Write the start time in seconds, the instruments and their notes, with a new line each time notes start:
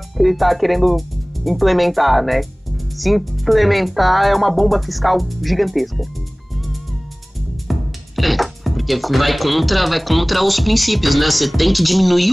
0.02 cabasa
0.15 analog synth bass G1
0.39 analog synth bass F1, cabasa
0.50 cabasa
0.74 analog synth bass G1, cabasa
0.87 analog synth bass G1, cabasa
0.98 cabasa
1.11 analog synth bass G1, cabasa
1.35 analog synth bass A#1, cabasa
1.46 cabasa
1.59 analog synth bass F1, cabasa
1.83 cabasa
1.94 cabasa
2.07 analog synth bass G1
2.31 analog synth bass F1, cabasa
2.42 cabasa
2.66 analog synth bass G1, cabasa
2.79 analog synth bass G1, cabasa
2.90 cabasa
3.03 analog synth bass G1, cabasa
3.27 analog synth bass G1, cabasa
3.38 cabasa
3.51 analog synth bass F1, cabasa
3.62 analog synth bass G2
3.75 cabasa
3.86 cabasa
3.99 analog synth bass G1
4.23 analog synth bass F1, cabasa
4.34 cabasa
4.58 analog synth bass G1, cabasa
4.71 analog synth bass G1, cabasa
4.82 cabasa
4.95 analog synth bass G1, cabasa
5.19 analog synth bass A#1, cabasa
5.30 cabasa
5.43 analog synth bass F1, cabasa
5.67 cabasa
5.78 cabasa
5.91 analog synth bass G1
6.02 cabasa
6.15 analog synth bass F1, cabasa
6.26 cabasa
6.50 analog synth bass G1, cabasa
6.63 analog synth bass G1, cabasa
6.74 cabasa
6.87 analog synth bass G1, cabasa
7.11 cabasa
7.22 cabasa
7.35 analog synth bass G1, cabasa
7.46 analog synth bass A#1
7.59 cabasa
7.70 kick, cabasa
7.94 closed hi-hat
8.07 cabasa
8.18 kick, cabasa
8.42 closed hi-hat, cabasa
8.55 cabasa
8.66 kick, cabasa
8.79 cabasa
8.90 closed hi-hat
9.03 cabasa
9.14 kick, snare, cabasa
9.27 cabasa
9.38 closed hi-hat
9.51 cabasa
9.62 kick, cabasa
9.86 closed hi-hat
9.99 cabasa
10.10 kick, cabasa
10.34 closed hi-hat, cabasa
10.47 cabasa
10.58 kick, cabasa
10.71 cabasa
10.82 closed hi-hat
10.95 kick, cabasa
11.06 kick, snare, cabasa
11.19 cabasa
11.30 closed hi-hat
11.43 cabasa
11.54 kick, cabasa
11.78 closed hi-hat
11.91 cabasa